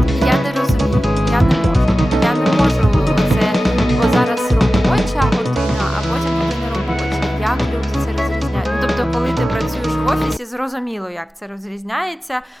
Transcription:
Already playing: detuned saw bass C#2, string section C#3 C#4 E4 B4
0.08 open hi-hat, high conga
0.21 detuned saw bass C#2, grand piano C#4 E4 B4, snare, closed hi-hat
0.32 transistor combo organ C#3, snare, closed hi-hat, ride
0.45 closed hi-hat, high bongo
0.56 transistor combo organ C#4, ride
0.69 detuned saw bass C#2, kick, closed hi-hat, low conga
0.79 transistor combo organ C#3, closed hi-hat, ride, high bongo
0.92 transistor combo organ B2, closed hi-hat, low conga
1.03 detuned saw bass G#1, transistor combo organ G#3, ride
1.16 closed hi-hat
1.27 closed hi-hat, ride, high bongo
1.40 detuned saw bass C#2, transistor combo organ E3, kick, closed hi-hat, high conga, low conga
1.51 snare, ride
1.64 kick, closed hi-hat, high bongo
1.75 detuned saw bass B1, transistor combo organ B2, string section B3 A4 C#5 D#5, kick, closed hi-hat, ride
1.88 transistor combo organ A2, snare, closed hi-hat
1.99 transistor combo organ D#3, snare, ride, high conga
2.11 detuned saw bass B1, grand piano C#4 D#4 A4, snare, closed hi-hat, high bongo
2.22 transistor combo organ D#3, snare, closed hi-hat, ride
2.35 closed hi-hat
2.46 snare, ride, high bongo
2.53 snare, ride
2.59 detuned saw bass B1, snare, closed hi-hat, ride
2.64 snare, ride
2.70 closed hi-hat, ride
2.83 kick, closed hi-hat, low conga
2.93 detuned saw bass F#1, transistor combo organ D#3, kick, ride, high bongo
3.07 transistor combo organ D#3, closed hi-hat
3.18 snare, closed hi-hat, ride
3.30 detuned saw bass B1, snare, closed hi-hat, high bongo, high conga, low conga
3.41 snare, ride
3.54 snare, closed hi-hat, ride
3.65 detuned saw bass B1, string section B4, snare, closed hi-hat, ride
3.78 transistor combo organ A2, snare, closed hi-hat, ride, high bongo
3.89 open hi-hat, high conga
4.02 detuned saw bass B1, grand piano C#4 D#4 A4, snare, closed hi-hat
4.13 transistor combo organ B2, snare, closed hi-hat, ride, high bongo
4.26 closed hi-hat
4.37 transistor combo organ B3, ride
4.50 detuned saw bass B1, kick, closed hi-hat, low conga
4.61 transistor combo organ B2, snare, closed hi-hat, ride, high bongo
4.73 transistor combo organ A2, snare, closed hi-hat, ride, low conga
4.84 detuned saw bass F#1, transistor combo organ B2, snare, ride
4.98 snare, closed hi-hat, ride, high bongo
5.09 closed hi-hat
5.21 detuned saw bass A1, transistor combo organ A3, closed hi-hat, ride, high conga, low conga
5.32 snare, ride
5.45 transistor combo organ B2, closed hi-hat, high bongo
5.55 detuned saw bass C#2, string section C#3 G#3 B3 E4, transistor combo organ C#3, grand piano C#4 E4 B4, ride, downlifter
5.69 transistor combo organ B2, snare
5.80 transistor combo organ F#3, snare, ride
5.93 snare
6.04 transistor combo organ E3, ride
6.27 ride
6.41 snare
6.51 ride
6.75 transistor combo organ F#3, ride
6.88 transistor combo organ E3, flute F#5
6.99 ride
7.12 snare
7.22 snare, ride
7.46 ride
7.60 transistor combo organ B2, snare, ride
7.83 ride
7.94 transistor combo organ C#3, ride
8.17 transistor combo organ C#4, flute E5, ride
8.30 flute E5
8.42 transistor combo organ C#3, ride
8.55 transistor combo organ B2
8.65 transistor combo organ G#3, flute C#5, ride
8.89 snare, ride
9.03 transistor combo organ E3
9.13 ride
9.26 snare
9.36 detuned saw bass B1, transistor combo organ B2, string section A3 D#4, grand piano C#4 D#4 A4, ride
9.50 transistor combo organ A2, snare
9.60 transistor combo organ D#3, snare, ride
9.73 snare
9.84 transistor combo organ D#3, ride
10.08 ride
10.21 snare
10.32 ride

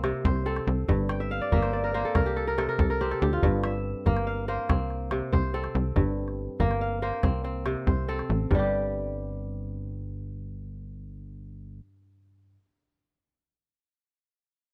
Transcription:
Already playing: analog synth bass C2, kora A#3 C4 C5 F5
0.04 kora C3, calabash click
0.25 analog synth bass C2, kora C5, calabash thump
0.36 calabash click
0.46 kora C4 A4, calabash click
0.56 calabash click
0.67 analog synth bass C2
0.88 analog synth bass G1, kora G2, calabash thump
1.09 kora G5, calabash click
1.20 kora E5
1.31 kora F5
1.41 kora D5
1.52 analog synth bass G1, kora A#3 E5, calabash thump, calabash click
1.62 kora C5, calabash click
1.73 kora D5, calabash click
1.84 kora A#4
1.94 kora A#3 C5
2.05 kora A4
2.15 analog synth bass C2, kora A#4, calabash thump, calabash click
2.26 kora G4
2.36 kora A4, calabash click
2.47 kora A#4
2.58 kora C3 A4, calabash click
2.69 kora A#4
2.79 analog synth bass C2, kora A4, calabash thump
2.90 kora A#4, calabash click
3.01 kora C4 G4, calabash click
3.11 kora A4, calabash click
3.22 analog synth bass D2, kora G4
3.33 kora F4
3.43 analog synth bass G1, kora G2, calabash thump
3.64 kora E5, calabash click
4.06 analog synth bass G1, kora A#3, calabash thump, calabash click
4.17 calabash click
4.27 kora F5, calabash click
4.48 kora A#3 C5
4.69 analog synth bass C2, kora C4, calabash thump, calabash click
4.90 calabash click
5.11 kora C3, calabash click
5.32 analog synth bass C2, kora C5, calabash thump
5.43 calabash click
5.54 kora C4 A4, calabash click
5.64 calabash click
5.75 analog synth bass C2
5.96 analog synth bass G1, kora G2, calabash thump
6.28 calabash click
6.60 analog synth bass G1, kora A#3, calabash thump
6.71 calabash click
6.81 kora F5
7.02 kora A#3 C5
7.13 calabash click
7.23 analog synth bass C2, kora C4, calabash thump, calabash click
7.44 kora C4, calabash click
7.66 kora C3, calabash click
7.77 calabash click
7.87 analog synth bass C2, kora C5, calabash thump
8.08 kora C4 A4
8.19 calabash click
8.30 analog synth bass A1
8.51 analog synth bass G1, kora G2 G3, calabash thump
8.59 kora G4

